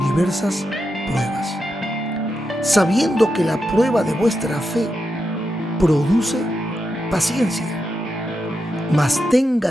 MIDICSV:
0, 0, Header, 1, 3, 480
1, 0, Start_track
1, 0, Tempo, 443787
1, 62, Time_signature, 4, 2, 24, 8
1, 10089, End_track
2, 0, Start_track
2, 0, Title_t, "Lead electric guitar"
2, 0, Program_c, 0, 29
2, 0, Note_on_c, 0, 65, 111
2, 288, Note_off_c, 0, 65, 0
2, 785, Note_on_c, 0, 77, 117
2, 1014, Note_off_c, 0, 77, 0
2, 1027, Note_on_c, 0, 77, 106
2, 1258, Note_off_c, 0, 77, 0
2, 1264, Note_on_c, 0, 79, 108
2, 1729, Note_off_c, 0, 79, 0
2, 1746, Note_on_c, 0, 77, 86
2, 1964, Note_off_c, 0, 77, 0
2, 1977, Note_on_c, 0, 77, 113
2, 2446, Note_off_c, 0, 77, 0
2, 2704, Note_on_c, 0, 74, 100
2, 2937, Note_off_c, 0, 74, 0
2, 2956, Note_on_c, 0, 79, 107
2, 3416, Note_off_c, 0, 79, 0
2, 3431, Note_on_c, 0, 81, 98
2, 3893, Note_off_c, 0, 81, 0
2, 3917, Note_on_c, 0, 81, 110
2, 5308, Note_off_c, 0, 81, 0
2, 9673, Note_on_c, 0, 62, 106
2, 9891, Note_off_c, 0, 62, 0
2, 9908, Note_on_c, 0, 65, 113
2, 10089, Note_off_c, 0, 65, 0
2, 10089, End_track
3, 0, Start_track
3, 0, Title_t, "Overdriven electric guitar"
3, 0, Program_c, 1, 29
3, 46, Note_on_c, 1, 43, 92
3, 51, Note_on_c, 1, 50, 101
3, 58, Note_on_c, 1, 55, 98
3, 509, Note_off_c, 1, 43, 0
3, 514, Note_off_c, 1, 50, 0
3, 519, Note_off_c, 1, 55, 0
3, 522, Note_on_c, 1, 43, 81
3, 527, Note_on_c, 1, 50, 94
3, 532, Note_on_c, 1, 55, 95
3, 753, Note_off_c, 1, 43, 0
3, 760, Note_off_c, 1, 50, 0
3, 766, Note_off_c, 1, 55, 0
3, 766, Note_on_c, 1, 43, 72
3, 773, Note_on_c, 1, 50, 86
3, 779, Note_on_c, 1, 55, 87
3, 999, Note_off_c, 1, 43, 0
3, 1009, Note_off_c, 1, 50, 0
3, 1011, Note_off_c, 1, 55, 0
3, 1012, Note_on_c, 1, 43, 86
3, 1022, Note_on_c, 1, 50, 93
3, 1024, Note_on_c, 1, 55, 101
3, 1479, Note_off_c, 1, 43, 0
3, 1484, Note_off_c, 1, 50, 0
3, 1490, Note_off_c, 1, 55, 0
3, 1492, Note_on_c, 1, 43, 86
3, 1497, Note_on_c, 1, 50, 89
3, 1503, Note_on_c, 1, 55, 92
3, 1714, Note_off_c, 1, 43, 0
3, 1720, Note_off_c, 1, 50, 0
3, 1722, Note_off_c, 1, 55, 0
3, 1727, Note_on_c, 1, 43, 83
3, 1733, Note_on_c, 1, 50, 87
3, 1735, Note_on_c, 1, 55, 90
3, 1956, Note_off_c, 1, 50, 0
3, 1959, Note_off_c, 1, 43, 0
3, 1963, Note_on_c, 1, 38, 95
3, 1964, Note_off_c, 1, 55, 0
3, 1968, Note_on_c, 1, 45, 97
3, 1969, Note_on_c, 1, 50, 97
3, 2442, Note_off_c, 1, 38, 0
3, 2448, Note_off_c, 1, 45, 0
3, 2455, Note_on_c, 1, 38, 91
3, 2456, Note_off_c, 1, 50, 0
3, 2461, Note_on_c, 1, 45, 87
3, 2469, Note_on_c, 1, 50, 97
3, 2682, Note_off_c, 1, 38, 0
3, 2685, Note_off_c, 1, 45, 0
3, 2695, Note_off_c, 1, 50, 0
3, 2695, Note_on_c, 1, 38, 84
3, 2698, Note_on_c, 1, 45, 93
3, 2708, Note_on_c, 1, 50, 89
3, 2929, Note_off_c, 1, 45, 0
3, 2930, Note_off_c, 1, 38, 0
3, 2935, Note_off_c, 1, 50, 0
3, 2942, Note_on_c, 1, 38, 82
3, 2942, Note_on_c, 1, 45, 97
3, 2948, Note_on_c, 1, 50, 103
3, 3409, Note_off_c, 1, 38, 0
3, 3413, Note_off_c, 1, 45, 0
3, 3419, Note_off_c, 1, 50, 0
3, 3422, Note_on_c, 1, 38, 75
3, 3426, Note_on_c, 1, 45, 84
3, 3432, Note_on_c, 1, 50, 88
3, 3639, Note_off_c, 1, 38, 0
3, 3645, Note_off_c, 1, 45, 0
3, 3648, Note_off_c, 1, 50, 0
3, 3652, Note_on_c, 1, 38, 84
3, 3658, Note_on_c, 1, 45, 96
3, 3661, Note_on_c, 1, 50, 101
3, 3884, Note_off_c, 1, 38, 0
3, 3887, Note_off_c, 1, 45, 0
3, 3888, Note_off_c, 1, 50, 0
3, 3898, Note_on_c, 1, 45, 99
3, 3906, Note_on_c, 1, 52, 89
3, 3908, Note_on_c, 1, 57, 99
3, 4366, Note_off_c, 1, 45, 0
3, 4373, Note_off_c, 1, 52, 0
3, 4376, Note_off_c, 1, 57, 0
3, 4379, Note_on_c, 1, 45, 89
3, 4386, Note_on_c, 1, 52, 93
3, 4389, Note_on_c, 1, 57, 103
3, 4598, Note_off_c, 1, 45, 0
3, 4602, Note_off_c, 1, 52, 0
3, 4609, Note_off_c, 1, 57, 0
3, 4611, Note_on_c, 1, 45, 79
3, 4615, Note_on_c, 1, 52, 87
3, 4622, Note_on_c, 1, 57, 95
3, 4834, Note_off_c, 1, 45, 0
3, 4837, Note_off_c, 1, 52, 0
3, 4845, Note_off_c, 1, 57, 0
3, 4847, Note_on_c, 1, 45, 89
3, 4850, Note_on_c, 1, 52, 93
3, 4858, Note_on_c, 1, 57, 106
3, 5308, Note_off_c, 1, 45, 0
3, 5315, Note_off_c, 1, 52, 0
3, 5319, Note_off_c, 1, 57, 0
3, 5321, Note_on_c, 1, 45, 69
3, 5328, Note_on_c, 1, 52, 96
3, 5332, Note_on_c, 1, 57, 97
3, 5550, Note_off_c, 1, 45, 0
3, 5555, Note_off_c, 1, 52, 0
3, 5559, Note_off_c, 1, 57, 0
3, 5563, Note_on_c, 1, 45, 82
3, 5568, Note_on_c, 1, 52, 89
3, 5572, Note_on_c, 1, 57, 98
3, 5786, Note_off_c, 1, 45, 0
3, 5796, Note_off_c, 1, 52, 0
3, 5799, Note_on_c, 1, 45, 97
3, 5800, Note_off_c, 1, 57, 0
3, 5809, Note_on_c, 1, 52, 95
3, 5813, Note_on_c, 1, 57, 104
3, 6043, Note_off_c, 1, 45, 0
3, 6047, Note_off_c, 1, 52, 0
3, 6047, Note_on_c, 1, 45, 86
3, 6051, Note_on_c, 1, 52, 96
3, 6057, Note_off_c, 1, 57, 0
3, 6061, Note_on_c, 1, 57, 105
3, 6287, Note_off_c, 1, 45, 0
3, 6291, Note_on_c, 1, 45, 100
3, 6292, Note_off_c, 1, 52, 0
3, 6296, Note_off_c, 1, 57, 0
3, 6297, Note_on_c, 1, 52, 99
3, 6301, Note_on_c, 1, 57, 109
3, 6525, Note_off_c, 1, 45, 0
3, 6528, Note_off_c, 1, 52, 0
3, 6529, Note_on_c, 1, 45, 89
3, 6532, Note_on_c, 1, 52, 96
3, 6537, Note_off_c, 1, 57, 0
3, 6541, Note_on_c, 1, 57, 91
3, 6761, Note_off_c, 1, 45, 0
3, 6770, Note_off_c, 1, 52, 0
3, 6774, Note_on_c, 1, 45, 80
3, 6778, Note_off_c, 1, 57, 0
3, 6782, Note_on_c, 1, 57, 92
3, 6783, Note_on_c, 1, 52, 96
3, 7003, Note_off_c, 1, 45, 0
3, 7010, Note_off_c, 1, 52, 0
3, 7016, Note_on_c, 1, 45, 98
3, 7018, Note_off_c, 1, 57, 0
3, 7023, Note_on_c, 1, 52, 108
3, 7023, Note_on_c, 1, 57, 108
3, 7243, Note_off_c, 1, 45, 0
3, 7246, Note_off_c, 1, 52, 0
3, 7256, Note_on_c, 1, 45, 80
3, 7259, Note_on_c, 1, 52, 83
3, 7264, Note_off_c, 1, 57, 0
3, 7269, Note_on_c, 1, 57, 90
3, 7482, Note_off_c, 1, 45, 0
3, 7493, Note_off_c, 1, 52, 0
3, 7495, Note_on_c, 1, 45, 88
3, 7506, Note_on_c, 1, 52, 84
3, 7508, Note_off_c, 1, 57, 0
3, 7512, Note_on_c, 1, 57, 91
3, 7724, Note_off_c, 1, 45, 0
3, 7731, Note_off_c, 1, 52, 0
3, 7736, Note_off_c, 1, 57, 0
3, 7737, Note_on_c, 1, 45, 95
3, 7744, Note_on_c, 1, 52, 103
3, 7749, Note_on_c, 1, 57, 102
3, 7967, Note_off_c, 1, 45, 0
3, 7969, Note_off_c, 1, 52, 0
3, 7975, Note_off_c, 1, 57, 0
3, 7980, Note_on_c, 1, 45, 85
3, 7982, Note_on_c, 1, 52, 94
3, 7988, Note_on_c, 1, 57, 97
3, 8211, Note_off_c, 1, 45, 0
3, 8216, Note_off_c, 1, 52, 0
3, 8219, Note_off_c, 1, 57, 0
3, 8224, Note_on_c, 1, 45, 88
3, 8229, Note_on_c, 1, 52, 93
3, 8232, Note_on_c, 1, 57, 108
3, 8451, Note_off_c, 1, 45, 0
3, 8451, Note_off_c, 1, 52, 0
3, 8461, Note_off_c, 1, 57, 0
3, 8464, Note_on_c, 1, 45, 81
3, 8464, Note_on_c, 1, 52, 101
3, 8474, Note_on_c, 1, 57, 85
3, 8689, Note_off_c, 1, 45, 0
3, 8695, Note_off_c, 1, 52, 0
3, 8696, Note_off_c, 1, 57, 0
3, 8702, Note_on_c, 1, 45, 82
3, 8708, Note_on_c, 1, 52, 93
3, 8709, Note_on_c, 1, 57, 92
3, 8932, Note_off_c, 1, 45, 0
3, 8939, Note_off_c, 1, 57, 0
3, 8940, Note_off_c, 1, 52, 0
3, 8945, Note_on_c, 1, 45, 106
3, 8952, Note_on_c, 1, 57, 112
3, 8953, Note_on_c, 1, 52, 105
3, 9166, Note_off_c, 1, 45, 0
3, 9174, Note_off_c, 1, 52, 0
3, 9177, Note_off_c, 1, 57, 0
3, 9179, Note_on_c, 1, 45, 86
3, 9187, Note_on_c, 1, 52, 87
3, 9190, Note_on_c, 1, 57, 93
3, 9412, Note_off_c, 1, 45, 0
3, 9422, Note_off_c, 1, 52, 0
3, 9425, Note_on_c, 1, 45, 79
3, 9429, Note_off_c, 1, 57, 0
3, 9435, Note_on_c, 1, 52, 80
3, 9442, Note_on_c, 1, 57, 95
3, 9649, Note_off_c, 1, 45, 0
3, 9654, Note_off_c, 1, 52, 0
3, 9658, Note_off_c, 1, 57, 0
3, 9662, Note_on_c, 1, 38, 93
3, 9670, Note_on_c, 1, 45, 101
3, 9678, Note_on_c, 1, 50, 97
3, 9886, Note_off_c, 1, 38, 0
3, 9890, Note_off_c, 1, 45, 0
3, 9897, Note_off_c, 1, 50, 0
3, 9899, Note_on_c, 1, 38, 83
3, 9903, Note_on_c, 1, 45, 97
3, 9910, Note_on_c, 1, 50, 101
3, 10089, Note_off_c, 1, 38, 0
3, 10089, Note_off_c, 1, 45, 0
3, 10089, Note_off_c, 1, 50, 0
3, 10089, End_track
0, 0, End_of_file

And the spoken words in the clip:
diversas pruebas, sabiendo que la prueba de vuestra fe produce paciencia, mas tenga